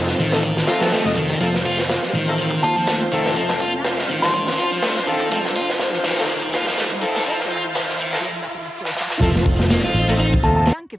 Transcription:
Already playing: F1 F3 C4 D#4 A4, riser
0.08 snare
0.19 A1 D#3, closed hi-hat
0.32 A3 C4 D#4 F4 A4, snare
0.43 kick, closed hi-hat
0.57 snare
0.67 A3 C4 D#4 F4 A4, snare, closed hi-hat
0.81 F3, snare, closed hi-hat
0.87 snare, closed hi-hat
0.92 A3, snare, closed hi-hat
1.05 F1 C4 D#4 F4 D#5, snare
1.15 D#3, kick, closed hi-hat
1.30 kick
1.40 F1 F3 A3 C4 D#4 F4 A4 C5, kick, closed hi-hat
1.54 snare
1.65 F4, kick, open hi-hat
1.78 snare
1.89 snare, closed hi-hat
2.02 snare
2.13 A1 D#3, closed hi-hat
2.28 A3 C4 D#4 F4 A4, closed hi-hat
2.38 closed hi-hat
2.51 kick
2.63 D#2 F4 A5, kick, closed hi-hat
2.76 F3 A5
2.87 A3, snare, closed hi-hat
3.11 F1 D#3 A3 C4 D#4 F4 A4, closed hi-hat
3.26 snare
3.36 F3 A3 C4 D#4 F4 A4, kick, closed hi-hat
3.49 snare
3.60 F4, kick, closed hi-hat
3.84 snare, closed hi-hat
3.98 snare
4.09 A1 D#3, closed hi-hat
4.22 A3 C4 D#4 F4 A4 C6, snare
4.34 kick, closed hi-hat
4.47 snare
4.58 F4, closed hi-hat
4.71 F3
4.82 A3, snare, closed hi-hat
4.97 snare
5.07 D#3 A3 C4 D#4 F4 A4, kick, closed hi-hat
5.20 kick
5.31 F1 F3 A3 C4 D#4 F4 A4, kick, closed hi-hat
5.45 snare
5.55 F4, kick, open hi-hat
5.70 snare
5.79 snare, closed hi-hat
5.93 snare
6.04 A1 D#3, snare, closed hi-hat
6.11 snare, closed hi-hat
6.17 A3 C4 D#4 F4 A4, snare, closed hi-hat
6.23 snare, closed hi-hat
6.28 closed hi-hat
6.42 kick
6.53 D#2 F4, snare, closed hi-hat
6.67 F3, snare, closed hi-hat
6.77 A3, snare, closed hi-hat
7.01 F1 D#3 A3 C4 D#4 F4 A4, closed hi-hat
7.15 snare
7.26 F3 A3 C4 D#4 F4 A4, kick, closed hi-hat
7.40 snare
7.51 F4
7.75 snare, closed hi-hat
7.89 snare
7.99 A1 D#3, closed hi-hat
8.13 A3 C4 D#4 F4 A4, snare
8.85 snare
8.97 snare
9.10 snare
9.20 F1 F3 A3 C4 D#4 F4 A4, kick, closed hi-hat, impact
9.35 snare
9.46 kick, open hi-hat
9.60 snare
9.70 A#3, snare, closed hi-hat
9.83 F4, snare
9.94 A1, closed hi-hat
10.08 A3 C4 D#4 F4 A4, closed hi-hat
10.19 D#4, closed hi-hat
10.34 kick
10.43 D#2 A3 C4 D#4 F4 A4 A5, kick, closed hi-hat
10.56 A5
10.67 snare, closed hi-hat

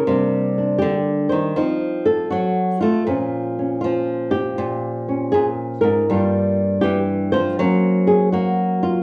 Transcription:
Already playing: A#4
0.07 C3 G3 A#3 D4
0.58 D4
0.78 D3 G4
1.29 D#3 C5
1.56 F3 C4 D#4
2.06 A4
2.30 F#3 F#4
2.81 A3 F4
3.07 A#2 F3 C#4
3.59 C#4
3.81 F3 F4
4.31 G4
4.58 A#2
5.08 C#4
5.32 A#2 G#4
5.81 G#2 A#4
6.10 G2 G3 A#3 F4
6.81 E3 G4
7.32 F3 C5
7.59 F#3 A#3 C#4
8.07 G#4
8.32 A#3 F#4
8.83 F4

